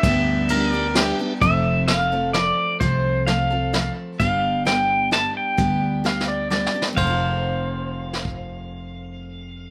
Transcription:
0.00 1.10 D2 medium
0.00 0.50 G2 medium
0.00 0.50 D3 medium
0.00 0.71 E5 loud
0.00 kick loud
0.00 ride medium
0.04 0.48 G3 medium
0.04 0.49 B3 loud
0.04 0.50 D4 loud
0.04 0.50 G4 loud
0.49 0.73 G3 medium
0.49 0.73 B3 medium
0.49 0.88 B3 medium
0.49 0.88 D4 medium
0.49 0.73 D4 medium
0.49 0.88 G4 medium
0.49 0.72 G4 medium
0.49 0.95 A#4 loud
0.49 0.88 D5 medium
0.49 ride medium
0.71 0.95 G3 soft
0.71 0.96 B3 medium
0.71 0.96 D4 medium
0.71 0.96 G4 medium
0.71 1.15 D5 loud
0.95 1.19 G3 medium
0.95 1.19 B3 medium
0.95 1.34 D4 medium
0.95 1.19 D4 medium
0.95 1.34 G4 medium
0.95 1.19 G4 medium
0.95 1.18 G4 medium
0.95 1.34 B4 medium
0.95 1.34 E5 medium
0.95 snare medium
0.95 ride medium
1.19 1.42 G3 soft
1.19 1.43 B3 soft
1.19 1.43 D4 medium
1.19 1.42 G4 medium
1.41 2.49 F1 medium
1.41 1.88 F2 medium
1.41 1.89 C3 medium
1.41 1.87 F3 medium
1.41 1.88 A3 medium
1.41 1.89 C4 medium
1.41 1.89 A4 medium
1.41 1.90 E5 loud
1.41 kick loud
1.41 closed hi-hat medium
1.88 2.12 F3 medium
1.88 2.12 A3 medium
1.88 2.11 C4 medium
1.88 2.11 A4 medium
1.88 2.33 F5 loud
1.88 snare medium
1.88 closed hi-hat medium
2.12 2.33 F3 soft
2.12 2.34 A3 soft
2.12 2.34 C4 soft
2.12 2.35 A4 soft
2.33 2.80 F3 medium
2.33 2.80 A3 medium
2.33 2.80 C4 medium
2.33 2.81 A4 medium
2.33 2.77 D5 medium
2.33 snare medium
2.33 closed hi-hat medium
2.80 3.88 C2 medium
2.80 3.27 F2 medium
2.80 3.27 C3 medium
2.80 3.26 F3 medium
2.80 3.27 A3 medium
2.80 3.28 C4 medium
2.80 3.28 A4 medium
2.80 3.28 C5 medium
2.80 kick loud
2.80 closed hi-hat medium
3.27 3.50 F3 medium
3.27 3.51 A3 medium
3.27 3.50 C4 medium
3.27 3.49 A4 medium
3.27 3.92 F5 medium
3.27 snare medium
3.27 closed hi-hat medium
3.50 3.72 F3 soft
3.50 3.73 A3 soft
3.50 3.73 C4 soft
3.50 3.74 A4 soft
3.73 4.20 F3 medium
3.73 4.20 A3 medium
3.73 4.20 C4 medium
3.73 4.21 A4 medium
3.73 snare medium
3.73 closed hi-hat medium
4.20 5.27 G1 medium
4.20 4.66 G2 medium
4.20 4.66 D3 medium
4.20 4.64 G3 medium
4.20 4.65 B3 medium
4.20 4.66 D4 medium
4.20 4.66 G4 medium
4.20 4.63 F5 medium
4.20 kick loud
4.20 closed hi-hat medium
4.65 5.10 G3 medium
4.65 5.11 B3 medium
4.65 5.12 D4 medium
4.65 5.12 G4 medium
4.65 5.10 G5 medium
4.65 snare medium
4.65 closed hi-hat medium
5.11 5.57 G3 medium
5.11 5.57 B3 medium
5.11 5.58 D4 medium
5.11 5.58 G4 medium
5.11 5.34 A5 loud
5.11 snare medium
5.11 closed hi-hat soft
5.37 6.71 G5 medium
5.57 6.66 D2 medium
5.57 6.04 G2 medium
5.57 6.05 D3 medium
5.57 6.03 G3 medium
5.57 6.04 B3 medium
5.57 6.04 D4 medium
5.57 6.05 G4 medium
5.57 kick loud
5.57 closed hi-hat medium
6.04 6.49 G3 medium
6.04 6.50 B3 medium
6.04 6.50 D4 medium
6.04 6.51 G4 medium
6.04 6.28 F5 medium
6.04 snare medium
6.20 snare medium
6.28 6.50 D5 medium
6.50 6.74 G3 medium
6.50 6.74 B3 medium
6.50 6.74 D4 medium
6.50 6.73 G4 medium
6.50 6.85 D5 medium
6.50 snare medium
6.66 snare medium
6.74 6.99 G3 soft
6.74 6.98 B3 soft
6.74 6.98 D4 soft
6.74 6.97 G4 soft
6.82 snare medium
6.93 9.71 F2 medium
6.93 9.71 F5 medium
6.97 9.71 F1 medium
6.97 9.71 C3 medium
6.97 9.71 F3 medium
6.97 9.71 C5 loud
6.97 kick medium
6.97 crash medium
7.04 9.71 A3 medium
7.04 9.71 C4 medium
7.10 9.71 F4 medium
8.13 snare medium
8.25 kick medium

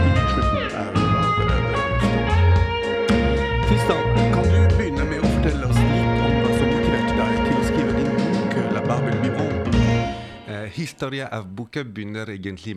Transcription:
0.00 0.16 F1 loud
0.00 0.45 A3 medium
0.00 0.46 C4 medium
0.00 0.46 D#4 medium
0.00 0.46 F4 medium
0.00 0.17 C5 medium
0.15 0.37 C2 medium
0.15 0.66 D#5 medium
0.15 closed hi-hat medium
0.31 snare soft
0.42 kick loud
0.42 closed hi-hat medium
0.68 1.25 A3 medium
0.68 1.25 C4 medium
0.68 1.25 D#4 medium
0.68 1.26 F4 medium
0.68 closed hi-hat medium
0.95 1.08 A1 medium
0.95 1.12 F2 medium
0.95 1.13 D#3 medium
0.95 1.13 A3 medium
0.95 1.14 C4 medium
0.95 1.51 G#4 medium
0.95 snare loud
0.95 closed hi-hat medium
1.10 1.20 A1 medium
1.22 closed hi-hat medium
1.37 1.47 A1 loud
1.48 1.61 A#1 loud
1.48 1.87 G#3 medium
1.48 1.87 C4 medium
1.48 1.88 C#4 medium
1.48 1.88 F4 medium
1.48 1.74 A#4 medium
1.48 kick medium
1.48 closed hi-hat medium
1.75 2.01 C#5 medium
1.75 muted picked electric bass stroke soft
1.75 closed hi-hat medium
1.91 2.29 A#1 medium
2.01 2.19 A#2 medium
2.01 2.59 G#3 medium
2.01 2.20 G#3 medium
2.01 2.59 C4 medium
2.01 2.59 C#4 medium
2.01 2.20 C#4 medium
2.01 2.20 F4 medium
2.01 2.59 G#4 medium
2.01 2.27 A#4 medium
2.01 snare medium
2.01 closed hi-hat medium
2.28 2.51 F2 medium
2.28 5.18 A#4 medium
2.28 closed hi-hat medium
2.56 kick loud
2.56 closed hi-hat medium
2.81 3.39 G#3 medium
2.81 3.39 C4 medium
2.81 3.39 C#4 medium
2.81 3.39 F4 medium
2.81 closed hi-hat medium
3.09 3.21 C#2 medium
3.09 3.26 A#2 medium
3.09 3.27 G#3 medium
3.09 3.27 C#4 medium
3.09 3.27 F4 loud
3.09 snare loud
3.09 closed hi-hat medium
3.24 3.34 C#2 loud
3.36 closed hi-hat medium
3.51 3.60 A#1 medium
3.62 3.75 A#1 medium
3.62 4.01 G#3 medium
3.62 4.01 C4 medium
3.62 4.01 C#4 medium
3.62 4.02 F4 medium
3.62 kick medium
3.62 closed hi-hat medium
3.79 snare soft
3.89 muted picked electric bass stroke soft
3.89 closed hi-hat medium
4.05 4.43 A#1 medium
4.15 4.33 A#2 medium
4.15 4.73 G#3 medium
4.15 4.33 G#3 medium
4.15 4.73 C4 medium
4.15 4.73 C#4 medium
4.15 4.34 C#4 medium
4.15 4.73 F4 medium
4.15 4.34 F4 medium
4.15 snare medium
4.15 closed hi-hat medium
4.32 snare soft
4.43 4.64 F2 medium
4.43 closed hi-hat medium
4.70 kick loud
4.70 closed hi-hat medium
4.96 5.53 G#3 medium
4.96 5.53 C4 medium
4.96 5.53 C#4 medium
4.96 5.53 D#4 medium
4.96 kick medium
4.96 closed hi-hat medium
5.22 5.35 C#2 medium
5.22 5.40 A#2 medium
5.22 5.40 G#3 medium
5.22 5.41 C#4 medium
5.22 5.41 F4 medium
5.22 5.48 D#5 medium
5.22 snare loud
5.22 closed hi-hat medium
5.38 5.47 C#2 medium
5.49 5.74 F5 medium
5.49 closed hi-hat medium
5.65 5.74 A#1 medium
5.70 9.64 A#2 medium
5.76 9.63 A#1 medium
5.76 9.63 G#3 medium
5.76 9.70 G#3 medium
5.76 9.63 C4 medium
5.76 9.63 C#4 medium
5.76 9.63 F4 medium
5.76 9.63 A#4 medium
5.76 kick medium
5.76 crash medium
5.90 9.74 F4 medium
6.03 kick medium
6.03 crash soft
6.18 crash soft
6.30 kick medium
6.30 crash soft
6.45 crash soft
6.56 kick medium
6.56 crash soft
6.71 crash soft
6.83 kick medium
6.83 crash soft
6.98 crash soft
7.10 kick medium
7.10 crash soft
7.25 crash soft
7.37 kick medium
7.37 crash soft
7.52 crash medium
7.63 kick medium
7.63 crash soft
7.78 crash soft
7.90 kick soft
7.90 crash soft
8.05 crash medium
8.17 snare medium
8.32 snare medium
8.44 high tom medium
8.59 high tom medium
8.71 high tom loud
8.85 mid tom loud
8.97 mid tom medium
9.12 mid tom loud
9.24 mid tom medium
9.39 mid tom medium
9.51 floor tom medium
9.65 9.94 A#2 medium
9.65 floor tom loud
9.72 9.95 A#1 medium
9.72 9.96 G#3 medium
9.72 9.98 G#3 medium
9.72 9.96 C4 medium
9.72 9.96 C#4 medium
9.72 9.96 F4 medium
9.72 9.96 A#4 medium
9.72 kick loud
9.72 snare loud
9.72 crash loud
9.82 10.02 C#4 medium
9.88 10.05 F4 medium

